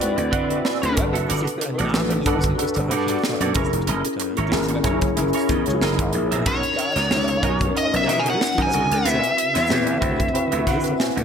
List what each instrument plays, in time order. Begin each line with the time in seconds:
Already playing: tine electric piano F#4 B4, lead electric guitar D5
0.00 tine electric piano C4 E4 F#4 B4, closed hi-hat
0.16 slap bass D2, muted clean electric guitar stroke, closed hi-hat
0.31 slap bass D3, clean electric guitar C4 F#4 B4 F#5, tine electric piano E5, kick, closed hi-hat
0.49 clean electric guitar C4 F#4 B4 E5, tine electric piano C4 E4 F#4 B4, closed hi-hat
0.64 clean electric guitar C4 F#4 B4 E5, tine electric piano G#5, snare
0.81 slap bass D2, muted clean electric guitar stroke, closed hi-hat
0.95 slap bass G1, tine electric piano D4 F#4 A4 A#4 A5, muted clean electric guitar stroke, kick, closed hi-hat
1.05 tine electric piano B4
1.13 slap bass F#1, clean electric guitar B3 F#4 A4 E5, closed hi-hat
1.28 slap bass G1, clean electric guitar B3 F#4 A4 D5, closed hi-hat
1.46 muted clean electric guitar stroke, closed hi-hat
1.61 muted clean electric guitar stroke, closed hi-hat
1.78 slap bass A1, clean electric guitar B3 F#4 A4 D5, closed hi-hat
1.94 slap bass A1, tine electric piano D4 F#4 A4 B4, snare
2.10 muted clean electric guitar stroke, closed hi-hat
2.26 slap bass G1, clean electric guitar B3 F#4 A4 D5, tine electric piano D4 F#4 A4 B4, kick, closed hi-hat
2.44 muted clean electric guitar stroke, kick, closed hi-hat
2.58 tine electric piano D4 F#4 A4 B4, muted clean electric guitar stroke, closed hi-hat
2.75 slap bass G1, muted clean electric guitar stroke, closed hi-hat
2.90 slap bass G2, clean electric guitar B3 F#4 A4 D5, closed hi-hat
3.08 clean electric guitar B3 F#4 A4 D5, tine electric piano D4 F#4 A4 D5, closed hi-hat
3.24 muted clean electric guitar stroke, snare
3.40 slap bass F#2, clean electric guitar B3 F#4 A4 D5, closed hi-hat
3.54 slap bass F#1, clean electric guitar C#4 E4 A#4 C#5, tine electric piano C#4 E4 G#4 A#4, kick, closed hi-hat
3.73 slap bass F1, muted clean electric guitar stroke, closed hi-hat
3.87 slap bass F#1, clean electric guitar C#4 E4 A#4 D#5, closed hi-hat
4.05 muted clean electric guitar stroke, closed hi-hat
4.20 muted clean electric guitar stroke, closed hi-hat
4.37 slap bass G#1, clean electric guitar C#4 E4 A#4 C#5, closed hi-hat
4.52 slap bass G#1, tine electric piano C#4 E4 G#4 A#4, snare
4.68 muted clean electric guitar stroke, closed hi-hat
4.83 slap bass F#1, tine electric piano C#4 E4 G#4 C#5, clean electric guitar C#4 E4 A#4 C#5, kick, closed hi-hat
5.01 muted clean electric guitar stroke, kick, closed hi-hat
5.16 slap bass F#1, tine electric piano C#4 E4 G#4 A#4, muted clean electric guitar stroke, closed hi-hat
5.33 clean electric guitar C#4 E4 A#4 C#5, closed hi-hat
5.49 slap bass E2, clean electric guitar C#4 E4 A#4 D#5, kick, closed hi-hat
5.66 slap bass C#2, tine electric piano C#4 E4 G#4 C#5, muted clean electric guitar stroke, closed hi-hat
5.81 slap bass F#1, tine electric piano D#4 E4 G#4 A#4, clean electric guitar E4 G#4 A#4 D#5, snare
5.99 slap bass G#1, muted clean electric guitar stroke, kick, closed hi-hat
6.13 slap bass A#1, tine electric piano D#4 E4 G#4 C#5, muted clean electric guitar stroke, closed hi-hat
6.31 slap bass A#1, clean electric guitar E4 G#4 A#4 E5, closed hi-hat
6.46 slap bass B1, tine electric piano C#4 D4 F#4 A#4, clean electric guitar C#4 F#4 A#4 D#5, lead electric guitar C#5, kick, closed hi-hat
6.53 tine electric piano D#4
6.63 muted clean electric guitar stroke, closed hi-hat
6.79 muted clean electric guitar stroke, closed hi-hat
6.96 slap bass C#2, clean electric guitar C#4 F#4 A#4 D#5, snare, closed hi-hat
7.11 slap bass C#2, tine electric piano C#4 D#4 F#4 C#5, snare
7.28 muted clean electric guitar stroke, closed hi-hat
7.43 slap bass B1, clean electric guitar C#4 F#4 A#4 D#5, tine electric piano C#4 D#4 F#4 A#4, kick, closed hi-hat
7.60 muted clean electric guitar stroke, kick, closed hi-hat
7.75 tine electric piano C#4 D#4 F#4 A#4, lead electric guitar D#5, muted clean electric guitar stroke, closed hi-hat
7.93 slap bass B1, lead electric guitar E5, muted clean electric guitar stroke, closed hi-hat
8.07 slap bass B2, clean electric guitar C#4 F#4 A#4 D#5, snare, closed hi-hat
8.19 lead electric guitar G#5
8.25 tine electric piano C#4 D#4 F#4 A#4, clean electric guitar C#4 F#4 A#4 D#5, closed hi-hat
8.30 lead electric guitar F#5
8.41 muted clean electric guitar stroke, snare
8.58 slap bass F#2, clean electric guitar C#4 F#4 A#4 D#5, kick, closed hi-hat
8.62 lead electric guitar G#5
8.72 slap bass C2, tine electric piano C#4 D#4 F#4 A#4, clean electric guitar C#4 F#4 A#4 D#5, closed hi-hat
8.91 slap bass C#2, lead electric guitar E5, muted clean electric guitar stroke, closed hi-hat
9.04 slap bass D2, tine electric piano C4 E4 F#4, clean electric guitar C4 F#4 B4 F#5, closed hi-hat
9.22 muted clean electric guitar stroke, closed hi-hat
9.37 muted clean electric guitar stroke, closed hi-hat
9.54 slap bass E2, clean electric guitar C4 F#4 B4 E5, snare, closed hi-hat
9.69 slap bass E2, tine electric piano C4 E4 F#4 B4, snare
9.87 muted clean electric guitar stroke, closed hi-hat
10.01 slap bass D2, tine electric piano C4 E4 F#4 C5, clean electric guitar C4 F#4 B4 E5, kick, closed hi-hat
10.19 muted clean electric guitar stroke, kick, closed hi-hat
10.34 tine electric piano C4 E4 F#4 B4, muted clean electric guitar stroke, closed hi-hat
10.52 slap bass D2, clean electric guitar C4 F#4 B4 E5, closed hi-hat
10.66 slap bass D3, clean electric guitar C4 F#4 B4 F#5, tine electric piano F#5, kick, snare, closed hi-hat
10.83 tine electric piano C4 E4 F#4 B4, muted clean electric guitar stroke, closed hi-hat
10.99 tine electric piano G#5, snare
11.16 slap bass D2, muted clean electric guitar stroke, closed hi-hat